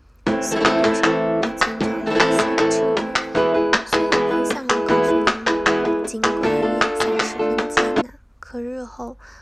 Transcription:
0.26 A2 E3 A3 C4 E4, muted nylon-string guitar stroke, cajon bass
0.46 A3 E4, cajon slap
0.51 E3 A3 C4 E4 A4
0.55 E3 A3 C4 E4 A4
0.60 E3 A3 C4 E4 A4
0.64 A2 E3 A3 C4 E4 A4, cajon slap, clap
0.75 E3 A3 C4 E4
0.80 E3 A3 C4 E4
0.84 A2 E3 A3 C4 E4 A4, cajon bass, clap
1.03 A2 E3 A3 C4 E4 A4, muted nylon-string guitar stroke, clap
1.42 E3 A3 C4 E4, muted nylon-string guitar stroke, cajon slap
1.62 cajon slap, clap
1.80 A2 E3 A3 C4 E4, muted nylon-string guitar stroke, cajon bass
2.00 A3 C4 E4
2.06 E3 A3 C4 E4 A4
2.10 E3 A3 C4 E4 A4
2.15 E3 A3 C4 E4 A4
2.19 A2 E3 A3 C4 E4 A4, cajon slap, clap
2.29 E3 A3 C4 E4
2.34 E3 A3 C4 E4
2.38 A2 E3 A3 C4 E4 A4, cajon bass, clap
2.58 A2 E3 A3 C4 E4 A4, muted nylon-string guitar stroke, cajon slap, clap
2.96 E3 A3 C4 E4, muted nylon-string guitar stroke, cajon slap
3.16 cajon slap, clap
3.34 E2 B2 E3 G#3 B3 E4 G#4 B4, cajon bass
3.54 E3 G#3 B3 E4 G#4 B4, cajon slap
3.73 muted nylon-string guitar stroke, cajon slap, clap
3.92 E3 G#3 B3 E4 G#4 B4, cajon bass, clap
4.11 E2 B2 E3 G#3 B3 E4 G#4 B4, cajon slap, clap
4.31 E3 G#3 B3 E4 G#4 B4
4.50 muted nylon-string guitar stroke, cajon slap
4.69 E3 G#3 B3 E4 G#4 B4, clap
4.88 E2 B2 E3 G#3 B3 E4 G#4 B4, cajon bass
5.08 E3 G#3 B3 E4 G#4 B4
5.27 muted nylon-string guitar stroke, cajon slap, clap
5.46 E3 G#3 B3 E4 G#4 B4, cajon slap, clap
5.65 E2 B2 E3 G#3 B3 E4 G#4 B4, cajon slap, clap
5.85 E3 G#3 B3 E4 G#4 B4, cajon slap
6.04 muted nylon-string guitar stroke
6.23 E3 G#3 B3 E4 G#4 B4, cajon bass, clap
6.42 D3 A3 D4 F4 A4, cajon bass
6.62 A3 D4 F4 A4, cajon slap
6.81 A3 D4 F4 A4, muted nylon-string guitar stroke, cajon slap, clap
7.00 A3 D4 F4, cajon bass, clap
7.06 D3 A3 D4 F4
7.11 D3 A3 D4 F4
7.15 D3 A3 D4 F4
7.20 D3 A3 D4 F4, muted nylon-string guitar stroke, cajon slap, clap
7.39 A3 D4 F4 A4
7.58 muted nylon-string guitar stroke, cajon slap
7.77 A3 D4 F4 A4, clap
7.96 D3 A3 D4 F4 A4, cajon bass

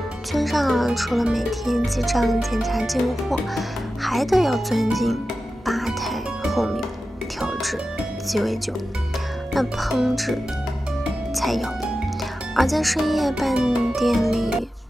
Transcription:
Already playing: D3 A4
0.11 F#2 A3 B3 F#4 A4
0.30 E2 B2 D3 A3 B3 F#4, cowbell, claves
0.50 A3 B3 F#4 D5, cowbell
0.69 B2 D3 G#3 B3 D4 E4, cowbell
0.88 G#3 B3 E4 G#4
1.07 B2 D3 G#3 B3 E4, cowbell, claves
1.26 B1 D4
1.45 G#4, muted nylon-string guitar stroke, cowbell
1.65 G#3 B3 E4 D5
1.83 G1 B2 D3 G#3 B3 E4, cowbell, claves
2.03 G#3 B3 E4 F4, cowbell
2.22 G3 B3 F4, cowbell, claves
2.42 B3 D4 F4, cowbell
2.61 G3 B3 F4, cowbell
2.80 D2 D4, claves
2.99 muted nylon-string guitar stroke, cowbell, high bongo
3.18 B3 F4 G4, high bongo
3.37 A1 G3 B3 F4, cowbell, low bongo, claves
3.57 B3 F4 E5, cowbell, low bongo
3.76 E3 A3 C#4 E4, high bongo
3.95 A3 C#4 E4, high bongo
4.14 E3 A3 C#4 E4, high bongo, claves
4.33 A2 G#4, high bongo
4.52 muted nylon-string guitar stroke, high bongo
4.71 A3 C#4 E4 A4
4.90 B1 E3 A3 C#4 E4 B4, high bongo, low bongo, claves
5.09 A3 C#4 E4, high bongo
5.28 B2 D3 A3 B3 F#4, high bongo, claves
5.48 A3 B3 F#4, high bongo
5.67 B2 D3 A3 B3 F#4, high bongo
5.87 F#2 B4, high bongo, claves
6.06 muted nylon-string guitar stroke, high bongo
6.25 A3 B3 F#4 C#5
6.44 E2 B2 D3 A3 B3 F#4 D5, high bongo, low bongo, claves
6.63 A3 B3 F#4, high bongo
6.82 B2 D3 G#3 B3 E4, high bongo
7.02 G#3 B3 E4, high bongo
7.21 B2 D3 G#3 B3 E4, high bongo, claves
7.40 E2 C#5, high bongo
7.60 muted nylon-string guitar stroke, high bongo
7.79 G#3 B3 E4 D5
7.97 G2 B2 D3 G#3 B3 E4 E5, high bongo, low bongo, claves
8.17 G#3 B3 E4, high bongo
8.37 G3 B3 F4, high bongo, claves
8.56 B3 F4, high bongo
8.75 G3 B3 F4, high bongo
8.94 D2 B4, high bongo, claves
9.14 C#5, muted nylon-string guitar stroke, high bongo
9.33 B3 F4
9.52 A1 G3 B3 F4, high bongo, low bongo, claves
9.71 B3 F4 D5, high bongo
9.91 E3 A3 C#4 E4 E5, high bongo
10.10 A3 C#4 E4, high bongo
10.29 E3 A3 C#4 E4, high bongo, claves
10.48 C#2 F#5, high bongo
10.67 muted nylon-string guitar stroke, high bongo
10.87 A3 C#4 E4 D5
11.06 B1 E3 A3 C#4 E4 E5, high bongo, low bongo, claves
11.25 A3 C#4 E4, high bongo
11.44 B2 D3 A3 B3 F#4, high bongo, claves
11.63 A3 B3 F#4 F#5, high bongo
11.82 B2 D3 A3 B3 F#4 G#5, high bongo
12.02 F#2, high bongo, claves
12.21 muted nylon-string guitar stroke, high bongo
12.41 A3 B3 F#4 A5
12.60 E2 B2 D3 A3 B3 F#4, high bongo, low bongo, claves
12.79 A3 B3 F#4, high bongo
12.98 B2 D3 G#3 B3 E4 D5, high bongo
13.17 G#3 B3 E4 F#4, high bongo
13.36 B2 D3 G#3 B3 E4 B4, high bongo, claves
13.56 B1 D5, high bongo
13.75 C#5, muted nylon-string guitar stroke, high bongo
13.94 G#3 B3 E4 D5
14.13 G1 B2 D3 G#3 B3 E4 D#5, high bongo, low bongo, claves
14.32 G#3 B3 E4 E5, high bongo
14.52 G3 B3 F4 F5, high bongo, claves

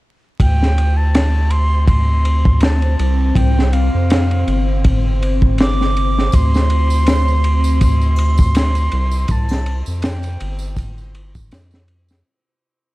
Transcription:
0.39 D2 C4 C5 G5, kick, ride
0.62 snare
0.78 ride
0.97 A5
1.15 snare, ride
1.50 C6, ride
1.88 C6, kick, ride
2.25 ride
2.45 kick
2.60 A5, snare, ride
2.82 ride
2.99 C2, ride
3.35 C2 G5, kick, ride
3.59 snare
3.73 F5, ride
3.94 F2
4.10 snare, ride
4.31 ride
4.47 G1, ride
4.84 kick, ride
5.22 ride
5.42 kick
5.58 D6, snare, ride
5.81 snare
5.97 ride
6.18 snare
6.32 D2 C6, kick, ride, tambourine
6.54 snare, tambourine
6.70 ride
6.90 tambourine
7.07 snare, ride, tambourine
7.28 tambourine
7.44 ride
7.64 tambourine
7.81 C6, kick, ride, tambourine
8.01 tambourine
8.16 ride, triangle
8.37 kick, tambourine
8.55 snare, ride, tambourine
8.75 ride, tambourine
8.92 C2, ride
9.11 tambourine
9.28 C2 A5, kick, ride, tambourine
9.49 snare, tambourine, triangle
9.66 ride
9.86 F2, tambourine
10.02 G5, snare, ride, tambourine
10.23 ride, tambourine
10.40 G1, ride
10.59 tambourine
10.76 kick, ride, tambourine
10.98 tambourine
11.15 ride
11.35 kick, tambourine
11.51 F2, snare, ride, tambourine
11.71 snare, tambourine
11.88 ride
12.09 snare, tambourine

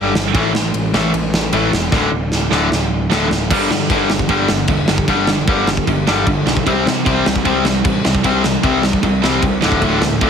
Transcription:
Already playing: G1 G2 D3 G3
0.15 G1, snare
0.34 A1 A2 E3 A3, kick, ride
0.55 A1, snare
0.74 A1, ride
0.93 A1 A2 E3 A3, snare
1.13 A1, ride
1.34 snare
1.53 A1 A2 E3 A3, ride
1.72 E1, snare
1.92 D1 D2 A2 D3, kick, snare
2.11 D1
2.32 D1, snare
2.51 D1 D2 A2 D3, snare
2.71 D1, snare
3.11 D1 D2 A2 D3, snare
3.30 D1, snare
3.51 G1 G2 D3 G3, kick, crash
3.70 G2 D3, snare
3.90 G1 G2 D3 G3, kick, crash
4.10 G1 G2 D3, snare
4.19 kick
4.29 G1 G2 D3 G3, kick, crash
4.48 G1 G2 D3, snare
4.67 E1 G2 D3, kick, crash
4.88 G1 G2 D3, snare
4.98 kick
5.08 G1 G2 D3 G3, kick, crash
5.27 G2 D3, snare
5.47 G1 G2 D3 G3, kick, crash
5.67 G2 D3, snare
5.77 kick
5.87 G1 G2 D3, kick, crash
6.07 G1 G2 D3 G3, snare
6.26 G1 G2 D3, kick, crash
6.46 B1 G2 D3, snare
6.57 kick
6.67 C2 C3 G3 C4, kick, crash
6.85 C3 G3, snare
7.06 C2 C3 G3 C4, kick, crash
7.26 C2 C3 G3, snare
7.36 kick
7.45 C2 C3 G3 C4, kick, crash
7.65 C2 C3 G3, snare
7.84 A1 C3 G3, kick, crash
8.05 C2 C3 G3, snare
8.15 kick
8.24 C2 C3 G3 C4, kick, crash
8.44 C3 G3, snare
8.63 C2 C3 G3 C4, kick, crash
8.83 C3 G3, snare
8.93 kick
9.03 C2 C3 G3, kick, crash
9.23 C2 C3 G3 C4, snare
9.43 C2 C3 G3, kick, crash
9.62 D1 D2 A2 D3, snare
9.72 kick
9.82 D1 D2 A2 D3, kick, crash
10.02 D2 A2, snare
10.21 D1 D2 A2 D3, kick, crash

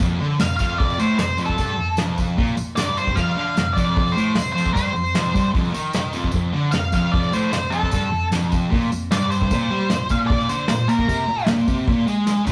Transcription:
0.00 F2, kick, open hi-hat
0.20 D3, open hi-hat
0.39 F2 F5, snare, open hi-hat, tambourine
0.57 F2 F5, kick, tambourine
0.78 D5, kick, open hi-hat
0.90 tambourine
0.98 A2 C5, open hi-hat, tambourine
1.18 F2 C5, snare, open hi-hat, tambourine
1.38 F2, open hi-hat, tambourine
1.46 A4, kick
1.57 G2, kick, open hi-hat, tambourine
1.78 F2, open hi-hat
1.97 F2, snare, open hi-hat, tambourine
2.18 kick, open hi-hat, tambourine
2.37 A#2, kick, open hi-hat
2.47 tambourine
2.57 F2, open hi-hat, tambourine
2.76 G2 D5, snare, open hi-hat, tambourine
2.97 C5, open hi-hat, tambourine
3.07 kick
3.16 F2 F5, kick, open hi-hat, tambourine
3.36 D3, open hi-hat
3.56 F2, snare, open hi-hat, tambourine
3.74 F2 D5, kick
3.78 open hi-hat, tambourine
3.97 kick, open hi-hat
4.08 tambourine
4.12 C5
4.16 A2, open hi-hat, tambourine
4.35 F2, snare, open hi-hat, tambourine
4.52 F2 C5
4.57 open hi-hat, tambourine
4.66 kick
4.74 G2 C5, kick, open hi-hat, tambourine
4.94 F2, open hi-hat, tambourine
5.06 tambourine
5.14 F2, snare, open hi-hat, tambourine
5.26 tambourine
5.34 G2, kick, open hi-hat, tambourine
5.45 tambourine
5.53 F2, kick, open hi-hat, tambourine
5.65 tambourine
5.72 D#3, tambourine
5.93 snare, open hi-hat, tambourine
6.13 F2, open hi-hat, tambourine
6.24 kick
6.32 F2, kick, open hi-hat, tambourine
6.53 D3, open hi-hat
6.72 F2 F5, snare, open hi-hat, tambourine
6.92 F2 F5, kick, open hi-hat, tambourine
7.12 D5, kick, open hi-hat
7.23 tambourine
7.31 A2 C5, tambourine
7.52 F2 C5, snare, open hi-hat, tambourine
7.63 tambourine
7.70 F2 A4, open hi-hat, tambourine
7.83 kick
7.91 G2, kick, open hi-hat, tambourine
8.12 F2, open hi-hat
8.32 F2, snare, open hi-hat, tambourine
8.52 kick, open hi-hat, tambourine
8.71 A#2, kick, open hi-hat
8.82 tambourine
8.90 F2, open hi-hat, tambourine
9.11 G2 D5, snare, open hi-hat, tambourine
9.23 tambourine
9.30 C5, open hi-hat, tambourine
9.42 kick
9.51 A#2, kick, open hi-hat, tambourine
9.70 G3, open hi-hat
9.90 A#2, snare, open hi-hat, tambourine
10.09 A#2 F5, kick, open hi-hat, tambourine
10.27 D5, kick, open hi-hat
10.40 tambourine
10.49 D3 C5, tambourine
10.68 A#2, snare, tambourine
10.80 tambourine
10.88 A#2 A#4, open hi-hat, tambourine
10.99 kick
11.08 C3, kick, open hi-hat, tambourine
11.28 A#2, open hi-hat, tambourine
11.39 tambourine
11.46 A#2, snare, open hi-hat, tambourine
11.59 tambourine
11.67 C3, kick, open hi-hat, tambourine
11.78 tambourine
11.87 A#2, kick, open hi-hat
12.06 G#3, open hi-hat, tambourine
12.27 snare, tambourine
12.37 tambourine
12.45 A#2, floor tom, tambourine

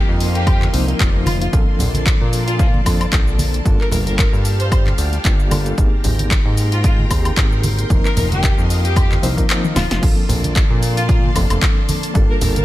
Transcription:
Already playing: F3 A#3 C4 D#4 A#4 D#5 F5 C6
0.09 F2
0.20 open hi-hat
0.35 G4, closed hi-hat
0.47 kick, closed hi-hat, high woodblock
0.62 clap, high conga
0.73 C2 F3 A#3 C4 D#4 C5, open hi-hat
0.87 F3 A#3 C4 D#4 A#4, closed hi-hat
0.99 F1 F3 A#3 C4 D#4 C5, kick, clap, closed hi-hat
1.26 F4, open hi-hat, high conga, high woodblock
1.41 F4, closed hi-hat
1.52 A#1 F3 A#3 C4 D4 A4 D5 A5, kick, closed hi-hat, shaker
1.79 A#1, open hi-hat, low conga, shaker
1.94 closed hi-hat, high conga, shaker
2.06 kick, clap, closed hi-hat, shaker
2.21 A#2
2.33 open hi-hat, shaker
2.47 F4, closed hi-hat, shaker
2.59 F4, kick, closed hi-hat, shaker
2.74 high conga
2.85 F2 F3 A#3 C4 D4 A4, kick, open hi-hat, high woodblock, shaker
3.01 closed hi-hat, high woodblock, shaker
3.12 A#1, kick, clap, closed hi-hat, shaker
3.28 shaker
3.39 open hi-hat, high conga, shaker
3.54 closed hi-hat, shaker
3.64 G1 G3 A#3 D4 F4 G4 A4 F5, kick, closed hi-hat, shaker
3.81 A#4, clap
3.92 G1 A#4, open hi-hat, low conga, shaker
4.06 A#4, closed hi-hat, high conga, shaker
4.19 A#4, kick, clap, closed hi-hat, shaker
4.33 G2, shaker
4.45 open hi-hat, shaker
4.59 C5, closed hi-hat, shaker
4.72 C5, kick, closed hi-hat, high woodblock, shaker
4.86 clap, high conga
4.98 D2, open hi-hat, shaker
5.13 closed hi-hat, shaker
5.24 G1 G3 A#3 D4 F4 G4, kick, clap, closed hi-hat, shaker
5.40 shaker
5.51 G3 A#3 D4 F4 A4, open hi-hat, high conga, high woodblock, shaker
5.66 closed hi-hat, shaker
5.77 G#1 A#3 D#4 G4 G#4 A#4 G5 A#5 C6, kick, closed hi-hat, shaker
6.04 G#1, open hi-hat, low conga, shaker
6.19 closed hi-hat, high conga, shaker
6.31 kick, clap, closed hi-hat, shaker
6.45 G#2
6.57 open hi-hat, shaker
6.72 F4, closed hi-hat, shaker
6.84 F4, kick, closed hi-hat, shaker
6.99 high conga
7.10 D#2 A#3 C4 D#4 G4 G#4, kick, open hi-hat, high woodblock, shaker
7.25 closed hi-hat, high woodblock, shaker
7.37 G#1, kick, clap, closed hi-hat, shaker
7.52 shaker
7.64 open hi-hat, high conga, shaker
7.79 closed hi-hat, shaker
7.89 F1 F3 A#3 C4 D#4 A#4 D#5 F5, kick, closed hi-hat, shaker
8.05 A#4, clap, shaker
8.16 F1 A#4, open hi-hat, low conga, shaker
8.31 G4, closed hi-hat, high conga, shaker
8.43 kick, clap, closed hi-hat, shaker
8.58 F2, shaker
8.70 open hi-hat, shaker
8.85 G4, closed hi-hat, shaker
8.96 kick, closed hi-hat, high woodblock, shaker
9.11 clap, high conga, shaker
9.23 C2 F3 A#3 C4 D#4 C5, open hi-hat, shaker
9.37 F3 A#3 C4 D#4 A#4, kick, closed hi-hat, shaker
9.48 F3 A#3 C4 D#4 C5, clap, closed hi-hat, shaker
9.64 high tom, shaker
9.76 D#1 F4, snare, open hi-hat, high conga, high woodblock, shaker
9.91 F1 F4, snare, closed hi-hat, shaker
10.02 A#1 F3 A#3 C4 D4 A4 D5 A5 C6, kick, closed hi-hat, crash, shaker
10.29 A#1, open hi-hat, low conga, shaker
10.44 closed hi-hat, high conga, shaker
10.56 kick, clap, closed hi-hat, shaker
10.70 A#2
10.83 open hi-hat, shaker
10.97 F4, closed hi-hat, shaker
11.09 F4, kick, closed hi-hat, shaker
11.24 high conga
11.34 F1 F3 A#3 C4 D4 A4, kick, open hi-hat, high woodblock, shaker
11.50 F1, closed hi-hat, high woodblock, shaker
11.62 kick, clap, closed hi-hat, shaker
11.89 open hi-hat, high conga, shaker
12.03 closed hi-hat, shaker
12.14 G1 G3 A#3 D4 F4 G4 A4 F5, kick, closed hi-hat, shaker
12.30 A#4
12.41 G1 A#4, open hi-hat, low conga, shaker
12.56 A#4, closed hi-hat, high conga, shaker

